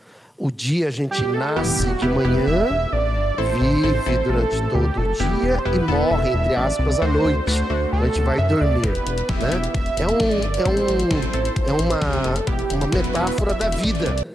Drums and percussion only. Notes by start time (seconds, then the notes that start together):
8.84 kick, closed hi-hat
8.95 closed hi-hat
9.07 closed hi-hat
9.18 closed hi-hat
9.29 kick, snare, closed hi-hat
9.41 closed hi-hat
9.52 closed hi-hat
9.64 closed hi-hat
9.74 kick, closed hi-hat
9.86 closed hi-hat
9.97 closed hi-hat
10.09 closed hi-hat
10.20 kick, snare, closed hi-hat
10.31 closed hi-hat
10.42 closed hi-hat
10.54 closed hi-hat
10.65 kick, closed hi-hat
10.77 closed hi-hat
10.88 closed hi-hat
10.99 closed hi-hat
11.11 kick, snare, closed hi-hat
11.22 closed hi-hat
11.33 closed hi-hat
11.45 closed hi-hat
11.56 kick, closed hi-hat
11.68 closed hi-hat
11.79 closed hi-hat
11.90 closed hi-hat
12.02 kick, snare, closed hi-hat
12.13 closed hi-hat
12.24 closed hi-hat
12.36 closed hi-hat
12.47 kick, closed hi-hat
12.59 closed hi-hat
12.70 closed hi-hat
12.81 closed hi-hat
12.92 kick, snare, closed hi-hat
13.04 closed hi-hat
13.15 closed hi-hat
13.27 closed hi-hat
13.38 kick, closed hi-hat
13.50 closed hi-hat
13.61 closed hi-hat
13.72 closed hi-hat
13.83 kick, snare, closed hi-hat
13.95 closed hi-hat
14.06 closed hi-hat
14.18 closed hi-hat